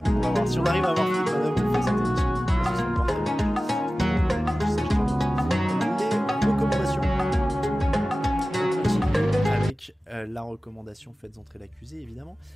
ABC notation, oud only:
X:1
M:4/4
L:1/16
Q:"Swing 16ths" 1/4=99
K:G#dor
V:1 name="Oud"
G, C G, z C z F,2 A, z G, C G, z C z | F,2 A, z G, C G, z C z F,2 A, z G, C | G, z C z F,2 A, z G, C G, z C z F,2 | A, z G, C G, z C z F, z G, z A, B, G z |]